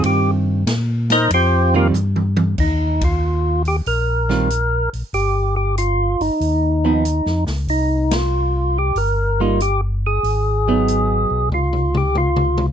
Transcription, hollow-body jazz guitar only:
X:1
M:4/4
L:1/8
Q:"Swing" 1/4=94
K:Eb
V:1 name="Hollow-body jazz guitar"
[E,CF]2 z3 [E,G,CF] z2 | z4 z [E,G,CF] z2 | z4 z [F,=B,^D] z2 | z4 z [G,B,E] z2 |
z [_G,_CE]3 z4 |]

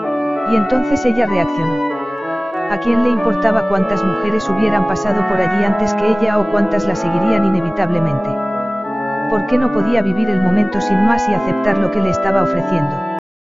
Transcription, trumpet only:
X:1
M:3/4
L:1/8
Q:1/4=96
K:Edor
V:1 name="Trumpet"
F4 D B | A E F E D A | A z ^G2 F2 | E4 C2 |
E4 C2 | D E F2 B2 | [K:Clyd] E2 E4 |]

